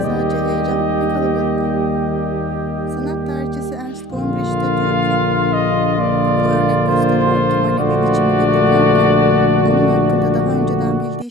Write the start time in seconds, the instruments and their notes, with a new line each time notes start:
0.04 tuba D#2, trombone G3, euphonium A#3, flugelhorn G4, cornet D#5
4.10 tuba A#1, trombone D3, euphonium A#3, flugelhorn F4, cornet F5
5.53 cornet D#5
5.98 trombone D3, euphonium A#3, flugelhorn F4, cornet D5
6.88 cornet C5
7.78 tuba A#1, trombone D3, euphonium A3, flugelhorn F#4, cornet D5